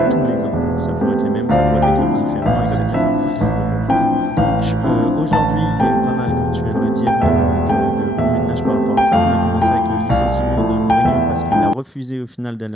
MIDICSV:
0, 0, Header, 1, 2, 480
1, 0, Start_track
1, 0, Key_signature, 0, "minor"
1, 0, Tempo, 477707
1, 1494, Time_signature, 4, 2, 24, 8
1, 11789, End_track
2, 0, Start_track
2, 0, Title_t, "Grand piano"
2, 0, Program_c, 0, 0
2, 60, Note_on_c, 0, 57, 42
2, 61, Note_on_c, 0, 59, 42
2, 67, Note_on_c, 0, 60, 44
2, 67, Note_on_c, 0, 67, 50
2, 401, Note_off_c, 0, 57, 0
2, 402, Note_off_c, 0, 59, 0
2, 404, Note_off_c, 0, 60, 0
2, 404, Note_off_c, 0, 67, 0
2, 534, Note_on_c, 0, 28, 67
2, 952, Note_off_c, 0, 28, 0
2, 1012, Note_on_c, 0, 57, 51
2, 1017, Note_on_c, 0, 59, 50
2, 1017, Note_on_c, 0, 60, 43
2, 1017, Note_on_c, 0, 67, 60
2, 1357, Note_off_c, 0, 57, 0
2, 1360, Note_off_c, 0, 59, 0
2, 1360, Note_off_c, 0, 60, 0
2, 1360, Note_off_c, 0, 67, 0
2, 1497, Note_on_c, 0, 38, 70
2, 1511, Note_on_c, 0, 77, 77
2, 1518, Note_on_c, 0, 72, 63
2, 1519, Note_on_c, 0, 74, 62
2, 1522, Note_on_c, 0, 65, 61
2, 1822, Note_off_c, 0, 77, 0
2, 1826, Note_off_c, 0, 72, 0
2, 1827, Note_off_c, 0, 74, 0
2, 1828, Note_off_c, 0, 65, 0
2, 1833, Note_on_c, 0, 79, 95
2, 1843, Note_on_c, 0, 67, 74
2, 1914, Note_off_c, 0, 38, 0
2, 1921, Note_off_c, 0, 79, 0
2, 1928, Note_off_c, 0, 67, 0
2, 1982, Note_on_c, 0, 53, 43
2, 1984, Note_on_c, 0, 60, 43
2, 1985, Note_on_c, 0, 62, 45
2, 1992, Note_on_c, 0, 64, 47
2, 2322, Note_off_c, 0, 53, 0
2, 2324, Note_off_c, 0, 60, 0
2, 2324, Note_off_c, 0, 62, 0
2, 2328, Note_off_c, 0, 64, 0
2, 2434, Note_on_c, 0, 76, 60
2, 2467, Note_on_c, 0, 33, 69
2, 2469, Note_off_c, 0, 76, 0
2, 2470, Note_on_c, 0, 77, 77
2, 2880, Note_off_c, 0, 33, 0
2, 2909, Note_off_c, 0, 77, 0
2, 2943, Note_on_c, 0, 53, 46
2, 2951, Note_on_c, 0, 60, 44
2, 2951, Note_on_c, 0, 62, 47
2, 2955, Note_on_c, 0, 64, 57
2, 2957, Note_on_c, 0, 76, 76
2, 3284, Note_off_c, 0, 53, 0
2, 3288, Note_off_c, 0, 60, 0
2, 3288, Note_off_c, 0, 62, 0
2, 3289, Note_off_c, 0, 64, 0
2, 3424, Note_on_c, 0, 33, 67
2, 3715, Note_off_c, 0, 76, 0
2, 3838, Note_off_c, 0, 33, 0
2, 3899, Note_on_c, 0, 60, 44
2, 3902, Note_on_c, 0, 53, 49
2, 3905, Note_on_c, 0, 62, 43
2, 3907, Note_on_c, 0, 64, 50
2, 3917, Note_on_c, 0, 79, 88
2, 4241, Note_off_c, 0, 60, 0
2, 4243, Note_off_c, 0, 53, 0
2, 4244, Note_off_c, 0, 62, 0
2, 4245, Note_off_c, 0, 64, 0
2, 4353, Note_off_c, 0, 79, 0
2, 4390, Note_on_c, 0, 33, 68
2, 4393, Note_on_c, 0, 77, 77
2, 4801, Note_off_c, 0, 33, 0
2, 4857, Note_on_c, 0, 53, 50
2, 4862, Note_on_c, 0, 60, 53
2, 4865, Note_on_c, 0, 62, 49
2, 4867, Note_on_c, 0, 64, 61
2, 5153, Note_off_c, 0, 77, 0
2, 5200, Note_off_c, 0, 53, 0
2, 5203, Note_off_c, 0, 60, 0
2, 5204, Note_off_c, 0, 62, 0
2, 5205, Note_off_c, 0, 64, 0
2, 5336, Note_on_c, 0, 33, 68
2, 5353, Note_on_c, 0, 81, 101
2, 5754, Note_off_c, 0, 33, 0
2, 5791, Note_off_c, 0, 81, 0
2, 5823, Note_on_c, 0, 57, 47
2, 5826, Note_on_c, 0, 79, 83
2, 5829, Note_on_c, 0, 60, 45
2, 5831, Note_on_c, 0, 59, 43
2, 5832, Note_on_c, 0, 67, 56
2, 6163, Note_off_c, 0, 57, 0
2, 6166, Note_off_c, 0, 60, 0
2, 6167, Note_off_c, 0, 59, 0
2, 6167, Note_off_c, 0, 67, 0
2, 6299, Note_on_c, 0, 28, 67
2, 6589, Note_off_c, 0, 79, 0
2, 6715, Note_off_c, 0, 28, 0
2, 6774, Note_on_c, 0, 57, 56
2, 6778, Note_on_c, 0, 59, 48
2, 6783, Note_on_c, 0, 60, 47
2, 6786, Note_on_c, 0, 67, 59
2, 7102, Note_on_c, 0, 79, 93
2, 7118, Note_off_c, 0, 57, 0
2, 7120, Note_off_c, 0, 59, 0
2, 7123, Note_off_c, 0, 60, 0
2, 7124, Note_off_c, 0, 67, 0
2, 7249, Note_off_c, 0, 79, 0
2, 7250, Note_on_c, 0, 76, 71
2, 7255, Note_on_c, 0, 28, 68
2, 7258, Note_on_c, 0, 40, 66
2, 7673, Note_off_c, 0, 28, 0
2, 7674, Note_off_c, 0, 40, 0
2, 7698, Note_off_c, 0, 76, 0
2, 7732, Note_on_c, 0, 79, 82
2, 7737, Note_on_c, 0, 57, 49
2, 7742, Note_on_c, 0, 59, 39
2, 7744, Note_on_c, 0, 60, 40
2, 7747, Note_on_c, 0, 67, 49
2, 8080, Note_off_c, 0, 57, 0
2, 8082, Note_off_c, 0, 59, 0
2, 8083, Note_off_c, 0, 60, 0
2, 8085, Note_off_c, 0, 67, 0
2, 8178, Note_off_c, 0, 79, 0
2, 8218, Note_on_c, 0, 28, 64
2, 8224, Note_on_c, 0, 76, 72
2, 8634, Note_off_c, 0, 28, 0
2, 8688, Note_on_c, 0, 59, 48
2, 8689, Note_on_c, 0, 57, 53
2, 8690, Note_on_c, 0, 60, 50
2, 8695, Note_on_c, 0, 67, 58
2, 8987, Note_off_c, 0, 76, 0
2, 9017, Note_on_c, 0, 79, 104
2, 9035, Note_off_c, 0, 57, 0
2, 9035, Note_off_c, 0, 59, 0
2, 9036, Note_off_c, 0, 60, 0
2, 9038, Note_off_c, 0, 67, 0
2, 9165, Note_off_c, 0, 79, 0
2, 9169, Note_on_c, 0, 77, 94
2, 9176, Note_on_c, 0, 41, 69
2, 9179, Note_on_c, 0, 57, 62
2, 9592, Note_off_c, 0, 41, 0
2, 9594, Note_off_c, 0, 57, 0
2, 9616, Note_off_c, 0, 77, 0
2, 9656, Note_on_c, 0, 53, 51
2, 9657, Note_on_c, 0, 57, 44
2, 9663, Note_on_c, 0, 64, 50
2, 9664, Note_on_c, 0, 79, 93
2, 9998, Note_off_c, 0, 53, 0
2, 9999, Note_off_c, 0, 57, 0
2, 10002, Note_off_c, 0, 64, 0
2, 10104, Note_off_c, 0, 79, 0
2, 10143, Note_on_c, 0, 36, 72
2, 10149, Note_on_c, 0, 77, 82
2, 10556, Note_off_c, 0, 36, 0
2, 10619, Note_on_c, 0, 53, 53
2, 10620, Note_on_c, 0, 57, 53
2, 10624, Note_on_c, 0, 64, 55
2, 10909, Note_off_c, 0, 77, 0
2, 10951, Note_on_c, 0, 79, 103
2, 10959, Note_off_c, 0, 53, 0
2, 10960, Note_off_c, 0, 57, 0
2, 10962, Note_off_c, 0, 64, 0
2, 11091, Note_off_c, 0, 79, 0
2, 11099, Note_on_c, 0, 40, 66
2, 11109, Note_on_c, 0, 76, 71
2, 11513, Note_off_c, 0, 40, 0
2, 11546, Note_off_c, 0, 76, 0
2, 11574, Note_on_c, 0, 79, 89
2, 11576, Note_on_c, 0, 56, 43
2, 11577, Note_on_c, 0, 62, 47
2, 11579, Note_on_c, 0, 53, 47
2, 11584, Note_on_c, 0, 64, 55
2, 11789, Note_off_c, 0, 53, 0
2, 11789, Note_off_c, 0, 56, 0
2, 11789, Note_off_c, 0, 62, 0
2, 11789, Note_off_c, 0, 64, 0
2, 11789, Note_off_c, 0, 79, 0
2, 11789, End_track
0, 0, End_of_file